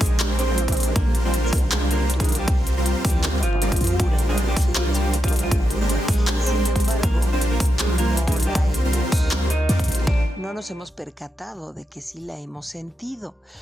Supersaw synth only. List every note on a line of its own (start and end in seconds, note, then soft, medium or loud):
0.01 0.18 G#3 medium
0.01 0.18 D4 medium
0.01 0.18 G4 medium
0.01 0.18 A#4 medium
0.01 0.18 C5 medium
0.20 0.37 G#3 medium
0.20 0.37 D4 medium
0.20 0.37 G4 medium
0.20 0.37 A#4 medium
0.20 0.37 C5 loud
0.39 0.59 G#3 medium
0.39 0.59 D4 medium
0.39 0.59 G4 medium
0.39 0.59 A#4 medium
0.39 0.59 C5 loud
0.68 0.94 G#3 medium
0.68 0.94 D4 medium
0.68 0.94 G4 medium
0.68 0.94 A#4 medium
0.68 0.94 C5 loud
0.96 1.23 G3 medium
0.96 1.23 D4 medium
0.96 1.23 F4 medium
0.96 1.23 A#4 medium
0.96 1.23 C5 medium
1.25 1.51 G3 medium
1.25 1.51 D4 medium
1.25 1.51 F4 medium
1.25 1.51 A#4 medium
1.25 1.51 C5 loud
1.53 1.70 G3 medium
1.53 1.70 D4 medium
1.53 1.70 F4 medium
1.53 1.70 A#4 medium
1.53 1.70 C5 medium
1.72 1.89 G3 medium
1.72 1.89 D4 medium
1.72 1.89 F4 medium
1.72 1.89 A#4 medium
1.72 1.89 C5 loud
1.91 2.11 G3 medium
1.91 2.11 D4 medium
1.91 2.11 F4 medium
1.91 2.11 A#4 medium
1.91 2.11 C5 medium
2.20 2.46 G3 medium
2.20 2.46 D4 medium
2.20 2.46 F4 medium
2.20 2.46 A#4 medium
2.20 2.46 C5 loud
2.48 2.75 G3 medium
2.48 2.75 C4 medium
2.48 2.75 F4 medium
2.48 2.75 A#4 medium
2.48 2.75 C5 medium
2.77 3.03 G3 medium
2.77 3.03 C4 medium
2.77 3.03 F4 medium
2.77 3.03 A#4 medium
2.77 3.03 C5 medium
3.05 3.22 G3 medium
3.05 3.22 C4 medium
3.05 3.22 F4 medium
3.05 3.22 A#4 medium
3.05 3.22 C5 medium
3.24 3.41 G3 medium
3.24 3.41 C4 medium
3.24 3.41 F4 medium
3.24 3.41 A#4 medium
3.24 3.41 C5 loud
3.62 3.79 G3 medium
3.62 3.79 C4 medium
3.62 3.79 F4 medium
3.62 3.79 A#4 medium
3.62 3.79 D5 medium
3.81 3.98 G3 medium
3.81 3.97 C4 medium
3.81 3.97 F4 medium
3.81 3.97 A#4 medium
3.81 3.98 C5 loud
4.00 4.26 G3 medium
4.00 4.26 D4 medium
4.00 4.26 F4 medium
4.00 4.26 A#4 medium
4.00 4.26 C5 medium
4.29 4.54 G3 medium
4.29 4.54 D4 medium
4.29 4.54 F4 medium
4.29 4.54 A#4 medium
4.29 4.54 C5 loud
4.57 4.73 G3 medium
4.57 4.74 D4 medium
4.57 4.73 F4 medium
4.57 4.73 A#4 medium
4.57 4.73 C5 medium
4.76 4.92 G3 medium
4.76 4.92 D4 medium
4.76 4.92 F4 medium
4.76 4.92 A#4 medium
4.76 4.92 C5 medium
4.95 5.15 G3 medium
4.95 5.15 D4 medium
4.95 5.15 F4 medium
4.95 5.15 A#4 medium
4.95 5.15 C5 medium
5.24 5.49 G3 medium
5.24 5.49 D4 medium
5.24 5.49 F4 medium
5.24 5.49 A#4 medium
5.24 5.49 C5 loud
5.51 5.78 G#3 medium
5.51 5.78 D4 medium
5.51 5.78 G4 medium
5.51 5.78 A#4 medium
5.51 5.78 C5 medium
5.81 6.06 G#3 medium
5.81 6.06 D4 medium
5.81 6.06 G4 medium
5.81 6.06 A#4 medium
5.81 6.06 C5 loud
6.08 6.25 G#3 medium
6.08 6.25 D4 medium
6.08 6.25 G4 medium
6.08 6.25 A#4 medium
6.08 6.25 C5 medium
6.27 6.44 G#3 medium
6.27 6.44 D4 medium
6.27 6.44 G4 medium
6.27 6.44 A#4 medium
6.27 6.44 C5 loud
6.46 6.67 G#3 medium
6.46 6.67 D4 medium
6.46 6.67 G4 medium
6.46 6.67 A#4 medium
6.46 6.67 C5 medium
6.76 7.01 G#3 medium
6.76 7.01 D4 medium
6.76 7.01 G4 medium
6.76 7.01 A#4 medium
6.76 7.01 C5 loud
7.03 7.30 G3 medium
7.03 7.30 D4 medium
7.03 7.30 F4 medium
7.03 7.30 A#4 medium
7.03 7.30 C5 medium
7.33 7.58 G3 medium
7.33 7.58 D4 medium
7.33 7.58 F4 medium
7.33 7.58 A#4 medium
7.33 7.58 C5 loud
7.60 7.77 G3 medium
7.60 7.77 D4 medium
7.60 7.77 F4 medium
7.60 7.77 A#4 medium
7.60 7.77 C5 medium
7.79 7.96 G3 medium
7.79 7.96 D4 medium
7.79 7.96 F4 medium
7.79 7.96 A#4 medium
7.79 7.96 C5 loud
7.98 8.19 G3 medium
7.98 8.19 D4 medium
7.98 8.19 F4 medium
7.98 8.19 A#4 medium
7.98 8.19 C5 medium
8.27 8.53 G3 medium
8.27 8.53 D4 medium
8.27 8.53 F4 medium
8.27 8.53 A#4 medium
8.27 8.53 C5 loud
8.55 8.82 G3 medium
8.55 8.82 C4 medium
8.55 8.82 F4 medium
8.55 8.82 A#4 medium
8.55 8.82 C5 medium
8.85 9.10 G3 medium
8.85 9.10 C4 medium
8.85 9.10 F4 medium
8.85 9.10 A#4 medium
8.85 9.10 C5 loud
9.12 9.29 G3 medium
9.12 9.29 C4 medium
9.12 9.29 F4 medium
9.12 9.29 A#4 medium
9.12 9.29 C5 medium
9.31 9.48 G3 medium
9.31 9.48 C4 medium
9.31 9.48 F4 medium
9.31 9.48 A#4 medium
9.31 9.48 C5 medium
9.69 9.86 G3 medium
9.69 9.86 C4 medium
9.69 9.86 F4 medium
9.69 9.86 A#4 medium
9.69 9.86 D5 medium
9.88 10.05 G3 loud
9.88 10.05 C4 medium
9.88 10.05 F4 medium
9.88 10.05 A#4 medium
9.88 10.05 C5 loud
10.07 10.22 G3 medium
10.07 10.22 D4 medium
10.07 10.22 F4 medium
10.07 10.22 A#4 medium
10.07 10.22 C5 medium